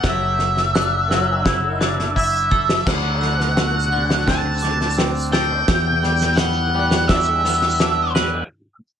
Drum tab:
CC |----------------|x---------------|----------------|
SD |o-ooo-o-o-oo---o|o-ooo--oo-ooo-o-|o-ooo--oo-ooo-o-|
BD |o-------o---o-o-|o-------o-------|o-------o-------|